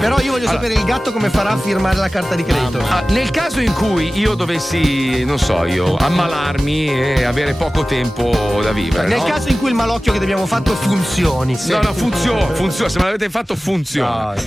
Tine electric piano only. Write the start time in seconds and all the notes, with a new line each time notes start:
Already playing: D#4 G4 G#4 C5
0.75 D#4 G4 A#4 C5
1.34 D#4 G4 A#4 C5
2.21 D#4 G4 A#4 C5
2.80 C#4 F4 G#4 B4
2.87 C5
3.67 C#4 F4 G#4 C5
4.55 C#4 F4 G#4 C5
5.42 C#4 F4 G4 C5
6.00 C#4 F4 G4 C5
6.88 C#4 F4 G4 C5 C6
7.03 A#5
7.17 F5
7.32 D#4 C5
7.46 G4 D#5
7.62 F5
7.75 D#4 G4 G#4 C5
8.33 D#4 G4 G#4 C5
9.20 D#4 G4 G#4 C5
10.08 D#4 G4 A#4 C5
10.66 D#4 G4 A#4 C5
11.54 F5
11.83 G4 D#5
11.99 D#4 C5
12.12 C#4 F4 G#4 C5
12.99 C#4